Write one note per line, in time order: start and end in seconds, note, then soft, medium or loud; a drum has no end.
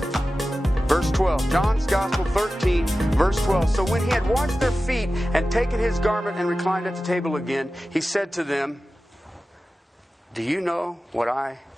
0.00 0.61 F#3 medium
0.00 0.61 C#4 medium
0.00 0.09 F4 medium
0.00 0.61 G#4 medium
0.00 0.61 A#4 medium
0.00 cross-stick medium
0.00 shaker medium
0.15 0.61 C#3 medium
0.15 0.25 C4 loud
0.15 0.61 C#4 medium
0.15 kick loud
0.15 clap loud
0.15 shaker soft
0.27 0.37 F#1 medium
0.27 0.37 F4 medium
0.40 0.46 G#4 loud
0.40 cross-stick medium
0.40 open hi-hat loud
0.40 shaker medium
0.52 0.59 C5 medium
0.52 shaker soft
0.64 0.98 A#1 loud
0.64 2.03 C3 medium
0.64 4.57 C3 medium
0.64 4.57 A#3 medium
0.64 4.57 C4 medium
0.64 2.03 C4 loud
0.64 0.71 F4 medium
0.64 kick loud
0.64 shaker soft
0.77 0.84 D#4 medium
0.77 cross-stick medium
0.89 0.93 C5 medium
0.89 open hi-hat loud
0.89 shaker medium
1.02 1.35 A#1 loud
1.02 1.12 D#4 medium
1.02 mid tom medium
1.02 shaker medium
1.14 1.24 G#4 medium
1.14 kick loud
1.14 cross-stick medium
1.14 shaker soft
1.27 1.37 F4 medium
1.39 1.72 F1 loud
1.39 1.46 G#4 loud
1.39 open hi-hat loud
1.39 shaker medium
1.51 1.58 C5 medium
1.51 cross-stick medium
1.51 mid tom medium
1.51 shaker medium
1.64 1.70 G#5 medium
1.64 kick loud
1.64 shaker soft
1.76 1.83 D#4 medium
1.88 1.98 A#1 medium
1.88 1.93 C5 medium
1.88 cross-stick medium
1.88 open hi-hat loud
1.88 shaker medium
2.01 2.08 F4 medium
2.01 shaker soft
2.13 2.23 C4 loud
2.13 kick loud
2.13 clap loud
2.13 shaker soft
2.26 2.36 A#1 medium
2.26 2.36 F4 medium
2.26 cross-stick medium
2.37 2.45 G#4 loud
2.37 open hi-hat loud
2.37 shaker medium
2.50 2.57 C5 medium
2.50 shaker soft
2.63 2.96 A#1 loud
2.63 4.02 G#2 medium
2.63 4.02 G#3 loud
2.63 2.70 F4 medium
2.63 kick loud
2.63 cross-stick medium
2.63 shaker soft
2.75 2.82 D#4 medium
2.87 2.92 C5 medium
2.87 open hi-hat loud
2.87 shaker loud
3.00 3.33 A#1 medium
3.00 3.10 D#4 medium
3.00 cross-stick medium
3.00 mid tom medium
3.00 shaker soft
3.12 3.23 G#4 medium
3.12 kick loud
3.12 shaker soft
3.25 3.35 F4 medium
3.37 3.70 F1 loud
3.37 3.44 G#4 loud
3.37 cross-stick soft
3.37 open hi-hat loud
3.37 shaker medium
3.49 3.56 C5 medium
3.49 mid tom medium
3.49 shaker soft
3.61 3.69 G#5 medium
3.61 kick loud
3.61 shaker soft
3.75 3.81 D#4 medium
3.75 cross-stick medium
3.75 open hi-hat medium
3.87 4.20 F2 medium
3.87 3.94 C5 medium
3.87 open hi-hat loud
3.87 mid tom medium
3.87 shaker medium
3.99 4.06 G#4 medium
3.99 shaker medium
4.12 4.57 F2 medium
4.12 4.57 F3 medium
4.12 4.18 F4 medium
4.12 kick loud
4.12 cross-stick medium
4.12 clap loud
4.12 shaker soft
4.24 4.57 A#1 medium
4.24 4.31 C4 loud
4.36 4.40 F4 medium
4.36 open hi-hat loud
4.36 shaker loud
4.49 4.56 G#5 medium
4.49 cross-stick medium
4.49 shaker medium
4.61 6.06 F1 loud
4.61 8.51 F3 loud
4.61 8.51 F3 medium
4.61 4.84 F4 loud
4.61 8.51 F4 medium
4.61 8.52 G#4 medium
4.61 8.52 C5 medium
4.61 snare loud
4.61 floor tom loud
4.61 open hi-hat medium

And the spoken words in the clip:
Verse 12, John's Gospel 13, verse 12. So when he had washed their feet and taken his garment and reclined at the table again, he said to them, Do you know what I